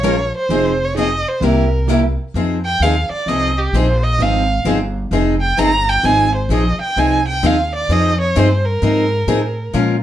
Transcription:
Already playing: upright bass A#1, violin C#5
0.03 steel-string acoustic guitar F3 G#3 C#4 F4 A#4
0.38 violin C5
0.49 upright bass F1, steel-string acoustic guitar F3 C4 D#4 G#4
0.84 violin C#5
0.94 steel-string acoustic guitar F3 C4 D#4
0.98 steel-string acoustic guitar D#4 G#4, violin D#5
1.29 violin C5
1.41 upright bass C2, steel-string acoustic guitar C3 G3 A#3 E4 G4, violin A#4
1.89 steel-string acoustic guitar C3 G3 A#3 E4 G4
2.34 upright bass F2, steel-string acoustic guitar F3 C4 D#4 G#4
2.65 violin G5
2.80 upright bass D#2, steel-string acoustic guitar F3 C4 D#4 G#4, violin F5
3.10 violin D5, muted upright bass stroke
3.26 upright bass C2, steel-string acoustic guitar F3 C4 D#4 G#4, violin D#5
3.58 violin G4
3.73 upright bass A#1, steel-string acoustic guitar F3 C4 D#4 G#4, violin C5
4.04 violin D#5
4.18 upright bass G#1, steel-string acoustic guitar F3 C4 D#4 G#4, violin F5
4.65 upright bass G1, steel-string acoustic guitar F3 C4 D#4 G#4
5.11 upright bass F1, steel-string acoustic guitar F3 C4 D#4 G#4
5.41 violin G5
5.57 upright bass G1, steel-string acoustic guitar F3 C4 D#4 G#4, violin A#5
5.89 violin G5
6.03 upright bass G#1, steel-string acoustic guitar F3 C4 D#4 G#4, violin G#5
6.36 violin C5
6.49 upright bass A#1, steel-string acoustic guitar F3 C4 D#4 G#4
6.53 violin D#5
6.78 violin G5, muted upright bass stroke
6.96 upright bass C2, steel-string acoustic guitar F3 C4 D#4 G#4, violin G#5
7.28 violin G5
7.43 upright bass D#2, steel-string acoustic guitar F3 C4 D#4 G#4, violin F5
7.76 violin D5
7.89 upright bass F2, steel-string acoustic guitar F3 C4 D#4 G#4, violin D#5
8.21 violin C#5
8.36 upright bass G2, steel-string acoustic guitar F3 C4 D#4 G#4, violin C5
8.65 violin A#4
8.82 upright bass G#2, steel-string acoustic guitar F3 C4 D#4 G#4
9.27 upright bass A2, steel-string acoustic guitar F3 C4 D#4 G#4
9.73 upright bass A#2, steel-string acoustic guitar F3 G#3 C#4 F4 A#4

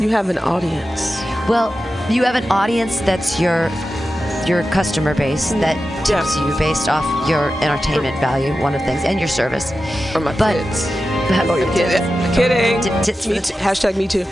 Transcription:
0.51 double bass section G#1, cello section G#2, french horn section G#3 D#4, viola section C4 D#4, violin section G#4 C5 G#5, flute G#5
0.83 viola section C4 D#4, violin section G#4 C5 A#5, flute A#5
1.14 double bass section G#1, cello section G#2, viola section C4 D#4, violin section G#4 C5 C6, flute C6
1.48 viola section C4 D#4, violin section G#4 C5
1.75 double bass section G#1, timpani G#2, cello section G#2, french horn section A#3 C#4, viola section A#3 F4, violin section A#4 C#5 F5, flute F5
1.83 flute D#5
1.90 flute F5
2.07 viola section A#3 F4, violin section A#4 C#5
2.36 double bass section G#1, cello section G#2, viola section A#3 F4, violin section A#4 C#5
2.66 viola section A#3 F4, violin section A#4 C#5
2.97 double bass section G1, cello section G2, viola section A#3 D#4, violin section A#4 C#5 G5, flute G5
3.27 viola section A#3 D#4, violin section A#4 C#5 G#5, flute G#5
3.58 double bass section G1, cello section G2, viola section A#3 D#4, violin section A#4 C#5 A#5, flute A#5
3.89 viola section A#3 D#4, violin section A#4 C#5
4.19 double bass section G#1, timpani G#2, cello section G#2, french horn section G#3 C4, viola section C4 D#4, violin section G#4 C5 D#5, flute D#5
4.51 viola section C4 D#4, violin section G#4 C5
4.80 double bass section G#1, cello section G#2, viola section C4 D#4, violin section G#4 C5
5.10 viola section C4 D#4, violin section G#4 C5
5.40 double bass section A#1, cello section A#2, french horn section G3 C#4, viola section A#3 D#4, violin section G4 C#5 A#5, flute A#5
5.71 viola section A#3 D#4, violin section G4 C#5
6.03 double bass section C2, cello section C3, french horn section G#3 C4, viola section G#3 D#4, violin section G#4 C5 D#6, flute D#6
6.35 viola section G#3 D#4, violin section G#4 C5
6.64 double bass section A#1, cello section A#2, french horn section G3 C#4, viola section A#3 G4, violin section G4 C#5 C#6, flute C#6
6.95 viola section A#3 G4, violin section G4 C#5 C#6, flute C#6
7.24 double bass section G#1, cello section G#2, french horn section G#3 D#4, viola section C4 D#4, violin section G#4 D#5 C6, flute C6
7.55 viola section C4 D#4, violin section G#4 D#5
7.85 double bass section C#2, cello section C#3, french horn section F3 C#4, viola section C#4 F4, violin section A#4 C#5 A#5, flute A#5
8.17 viola section C#4 F4, violin section A#4 C#5 F5, flute F5
8.47 double bass section D#2, cello section D#3, french horn section D#3 C#4, viola section A#3 D#4, violin section A#4 C#5 G5, flute G5
8.80 viola section A#3 D#4, violin section A#4 C#5
9.12 double bass section G#1, cello section G#2, timpani G#2, french horn section D#3 C4, viola section C4 D#4, violin section G#4 C5 G#5, flute G#5
9.21 timpani G#2
9.30 timpani G#2
9.37 timpani G#2
9.44 timpani G#2, viola section C4 D#4, violin section G#4 C5
9.53 timpani G#2
9.60 timpani G#2
9.67 timpani G#2
9.76 double bass section G#1, timpani G#2, cello section G#2, viola section C4 D#4, violin section G#4
9.80 timpani G#2, violin section C5
9.91 timpani G#2
9.98 timpani G#2
10.06 timpani G#2, viola section C4, violin section C5
10.11 timpani G#2, viola section D#4, violin section G#4
10.21 timpani G#2
10.29 timpani G#2
10.40 double bass section G#1, bassoon D#3, cello section G#3, viola section C4 G#4, french horn section D#4 G#4, cor anglais G#4, clarinet G#4, violin section C5 D#5 G#5, flute G#5
10.57 viola section D#4 C5, violin section C5 D#5
10.72 bassoon D#3, cello section A#3, viola section C4 G#4, clarinet G#4, cor anglais A#4, violin section C5 D#5 A#5, flute A#5
10.87 viola section D#4 C5, violin section C5 D#5
11.03 double bass section G#1, bassoon D#3, cello section C4, viola section C4 G#4, clarinet G#4, cor anglais C5, violin section C5 D#5 C6, flute C6
11.20 viola section D#4 C5, violin section C5 D#5
11.35 bassoon D#3, viola section C4 G#4, clarinet G#4, violin section C5 D#5
11.51 viola section D#4 C5, violin section C5 D#5
11.65 double bass section G#1, timpani G#2, bassoon C#3, cello section F3, french horn section F4 A#4, cor anglais F4, viola section G#4 A#4, violin section G#4 C#5 F5, clarinet A#4, flute F5
11.82 viola section F4 G#4, violin section A#4 F5
11.97 bassoon C#3, viola section G#4 A#4, violin section G#4 C#5, clarinet A#4
12.12 viola section F4 G#4, violin section A#4 F5
12.27 double bass section G#1, bassoon C#3, viola section G#4 A#4, violin section G#4 C#5, clarinet A#4
12.44 viola section F4 G#4, violin section A#4 F5
12.58 bassoon C#3, cello section G3, cor anglais G4, viola section G#4 A#4, violin section G#4 C#5 G5, clarinet A#4, flute G5
12.73 cello section G#3, viola section F4 G#4, cor anglais G#4, violin section A#4 F5 G#5, flute G#5
12.88 double bass section G1, bassoon D#3, cello section G3, viola section C#4 A#4, cor anglais G4, clarinet C#5, french horn section C#5, violin section D#5 G5, flute G5

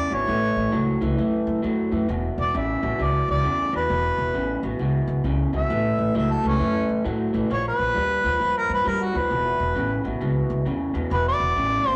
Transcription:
Already playing: harmonica D5
0.10 upright bass G#1, clean electric guitar E2 B2
0.14 harmonica C#5
0.27 upright bass A1, clean electric guitar A2 E3
0.57 upright bass A1
0.72 upright bass C#2, clean electric guitar A2 F#3
1.01 upright bass C#2, clean electric guitar A2 E3
1.17 upright bass F#2, clean electric guitar A2 E3
1.47 upright bass F#2
1.62 upright bass F#2, clean electric guitar A2 F#3
1.92 upright bass F#2, clean electric guitar A2 E3
2.08 upright bass E1, clean electric guitar E2 B2
2.38 upright bass E1, harmonica D5
2.54 upright bass A1, clean electric guitar E2 C#3, harmonica E5
2.82 upright bass A1, clean electric guitar E2 B2
2.99 upright bass C#2, clean electric guitar E2 B2
3.03 harmonica D5
3.28 upright bass C#2, harmonica D5
3.43 clean electric guitar E2 C#3, upright bass E2
3.72 clean electric guitar E2 B2, upright bass E2
3.77 harmonica B4
3.89 upright bass E1, clean electric guitar E2 B2
4.18 upright bass E1
4.34 upright bass A1, clean electric guitar E2 C#3
4.63 upright bass A1, clean electric guitar E2 B2
4.79 upright bass C#2, clean electric guitar E2 B2
5.08 upright bass C#2
5.24 upright bass C#2, clean electric guitar E2 C#3
5.53 upright bass C#2, clean electric guitar E2 B2
5.57 harmonica E5
5.70 upright bass A1, clean electric guitar A2 E3
5.99 upright bass A1
6.15 upright bass C#2, clean electric guitar A2 F#3, harmonica E5
6.33 harmonica A4
6.44 upright bass C#2, clean electric guitar A2 E3
6.48 harmonica C#4
6.59 upright bass F#2, clean electric guitar A2 E3
6.89 upright bass F#2
7.05 clean electric guitar A2 F#3, upright bass A2
7.33 upright bass A1, clean electric guitar A2 E3
7.50 upright bass A#1, clean electric guitar A#2 F3, harmonica C#5
7.68 harmonica B4
7.79 upright bass A#1
7.94 upright bass D#2, clean electric guitar A#2 G3
8.24 upright bass D#2, clean electric guitar A#2 F3
8.40 upright bass G2, clean electric guitar A#2 F3
8.58 harmonica A#4
8.70 upright bass G2
8.74 harmonica B4
8.84 upright bass G2, clean electric guitar A#2 G3, harmonica A#4
9.04 harmonica F#4
9.13 upright bass D#2, clean electric guitar A#2 F3
9.18 harmonica B4
9.30 upright bass E1, clean electric guitar E2 B2
9.60 upright bass E1
9.75 upright bass A1, clean electric guitar E2 C#3
10.04 upright bass A1, clean electric guitar E2 B2
10.21 upright bass C#2, clean electric guitar E2 B2
10.50 upright bass C#2
10.65 clean electric guitar E2 C#3, upright bass E2
10.94 clean electric guitar E2 B2, upright bass E2
11.11 upright bass E1, clean electric guitar E2 B2, harmonica B4
11.29 harmonica D5
11.40 upright bass E1
11.56 upright bass A1, clean electric guitar E2 C#3
11.85 upright bass A1, clean electric guitar E2 B2, harmonica C5

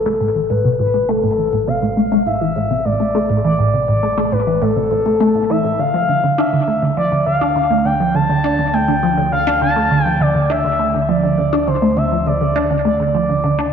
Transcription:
Already playing: synth drone A1, analog synth lead A4
0.06 synth arpeggio sound A3
0.21 synth arpeggio sound A2
0.35 synth arpeggio sound E3
0.50 synth arpeggio sound A2, analog synth lead B4
0.65 synth arpeggio sound C3
0.79 synth arpeggio sound A2, analog synth lead B4
0.94 synth arpeggio sound A3
1.09 synth arpeggio sound A3, analog synth lead A4
1.24 synth arpeggio sound A2
1.38 synth arpeggio sound E3
1.53 synth arpeggio sound A2
1.68 synth arpeggio sound C3, analog synth lead F5
1.82 synth arpeggio sound A2
1.97 synth arpeggio sound A3
2.12 synth arpeggio sound A3
2.26 synth arpeggio sound A2, analog synth lead E5
2.41 synth arpeggio sound E3
2.56 synth arpeggio sound A2
2.71 synth arpeggio sound C3
2.85 synth arpeggio sound A2, analog synth lead D5
3.00 synth arpeggio sound A3
3.15 synth arpeggio sound A3
3.30 synth arpeggio sound A2
3.44 synth arpeggio sound E3, analog synth lead D5
3.59 synth arpeggio sound A2
3.74 synth arpeggio sound C3
3.88 synth arpeggio sound A2
4.03 synth arpeggio sound A3
4.18 synth arpeggio sound A3
4.32 synth arpeggio sound A2, analog synth lead B4
4.47 synth arpeggio sound E3
4.62 synth arpeggio sound A2, analog synth lead A4
4.76 synth arpeggio sound C3
4.91 synth arpeggio sound A2
5.06 synth arpeggio sound A3
5.20 synth arpeggio sound A3
5.35 synth arpeggio sound A2
5.50 synth arpeggio sound E3, analog synth lead E5
5.65 synth arpeggio sound A2
5.79 synth drone D2, synth arpeggio sound D3, analog synth lead F5
5.94 synth arpeggio sound F3
6.09 synth arpeggio sound D3
6.24 synth arpeggio sound D3
6.38 synth arpeggio sound D4, analog synth lead E5
6.53 synth arpeggio sound D3
6.68 synth arpeggio sound A3
6.82 synth arpeggio sound D3
6.97 synth arpeggio sound F3, analog synth lead D5
7.12 synth arpeggio sound D3
7.26 synth arpeggio sound D3, analog synth lead F5
7.41 synth arpeggio sound D4
7.56 synth arpeggio sound D3
7.71 synth arpeggio sound A3
7.85 synth arpeggio sound D3, analog synth lead G5
8.00 synth arpeggio sound F3
8.15 synth arpeggio sound D3, analog synth lead A5
8.30 synth arpeggio sound D3
8.44 synth arpeggio sound D4
8.59 synth arpeggio sound D3
8.74 synth arpeggio sound A3, analog synth lead G5
8.88 synth arpeggio sound D3
9.03 synth arpeggio sound F3
9.18 synth arpeggio sound D3
9.32 synth arpeggio sound D3, analog synth lead F5
9.47 synth arpeggio sound D4
9.62 synth arpeggio sound D3, analog synth lead A5
9.76 synth arpeggio sound A3
9.91 synth arpeggio sound D3
10.04 synth arpeggio sound F3, analog synth lead G5
10.21 synth arpeggio sound D3, analog synth lead D5
10.35 synth arpeggio sound D3
10.50 synth arpeggio sound D4, analog synth lead E5
10.65 synth arpeggio sound D3
10.79 synth arpeggio sound A3
10.94 synth arpeggio sound D3
11.02 analog synth lead E5
11.09 synth arpeggio sound F3, analog synth lead D5
11.23 synth arpeggio sound D3
11.38 synth arpeggio sound D3
11.53 synth arpeggio sound D4
11.68 synth arpeggio sound D3, analog synth lead C5
11.82 synth arpeggio sound A3
11.97 synth arpeggio sound D3, analog synth lead E5
12.12 synth arpeggio sound F3
12.26 synth arpeggio sound D3, analog synth lead D5
12.41 synth arpeggio sound D3
12.56 synth arpeggio sound D4
12.71 synth arpeggio sound D3
12.85 synth arpeggio sound A3, analog synth lead D5
13.00 synth arpeggio sound D3
13.15 synth arpeggio sound F3
13.29 synth arpeggio sound D3
13.44 synth arpeggio sound D3
13.59 synth arpeggio sound D4

